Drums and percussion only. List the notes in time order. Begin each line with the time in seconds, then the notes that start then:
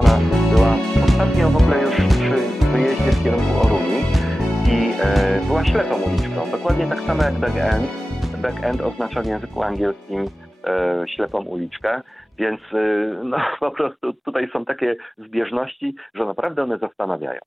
0.06 kick, snare, clap, closed hi-hat
0.33 open hi-hat
0.57 kick, closed hi-hat
0.84 open hi-hat
1.08 kick, snare, clap, closed hi-hat
1.34 open hi-hat
1.59 kick, closed hi-hat
1.86 open hi-hat
2.10 kick, snare, clap, closed hi-hat
2.37 open hi-hat
2.61 kick, closed hi-hat
2.88 open hi-hat
3.12 kick, snare, clap, closed hi-hat
3.38 open hi-hat
3.63 kick, closed hi-hat
3.89 open hi-hat
4.14 kick, snare, clap, closed hi-hat
4.41 open hi-hat
4.65 kick, closed hi-hat
4.91 open hi-hat
5.16 kick, snare, clap, closed hi-hat
5.42 open hi-hat
5.67 kick, closed hi-hat
5.93 open hi-hat
6.17 kick, snare, clap, closed hi-hat
6.45 open hi-hat
6.70 kick, closed hi-hat
6.96 open hi-hat
7.20 kick, snare, clap, closed hi-hat
7.47 open hi-hat
7.72 kick, closed hi-hat
7.97 open hi-hat
8.22 kick, snare, clap, closed hi-hat
8.49 open hi-hat
8.73 kick, closed hi-hat
9.00 open hi-hat
9.24 kick, snare, clap, closed hi-hat
9.50 open hi-hat
9.75 kick, closed hi-hat
10.02 open hi-hat
10.26 kick, snare, clap, closed hi-hat
10.53 open hi-hat
10.78 kick, closed hi-hat
11.04 open hi-hat
11.29 kick, snare, clap, closed hi-hat
11.55 open hi-hat
11.81 kick, snare
12.07 snare
12.32 kick, snare
12.58 snare
12.83 kick, snare
12.97 snare
13.10 snare
13.23 snare
13.34 kick, snare
13.48 snare
13.61 snare
13.74 snare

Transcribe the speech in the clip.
Ona była ostatnią w ogóle już przy wyjeździe w kierunku Oruni i e, była ślepą uliczką. Dokładnie tak samo jak Back End. Back End oznacza w języku angielskim e, ślepą uliczkę. Więc y, no, po prostu tutaj są takie zbieżności, że naprawdę one zastanawiają.